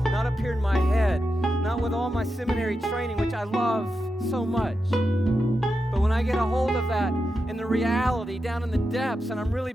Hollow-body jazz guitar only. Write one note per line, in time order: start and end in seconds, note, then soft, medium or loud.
0.06 0.76 A4 medium
0.75 1.46 F#4 medium
1.44 2.09 G#4 medium
2.49 2.83 A4 medium
2.83 3.15 G#4 medium
3.18 3.28 E4 medium
3.54 4.96 F#4 loud
4.93 5.63 B4 loud
5.63 6.13 A4 medium
6.13 6.34 G#4 medium
6.33 6.65 F#4 medium
6.68 9.69 G#4 medium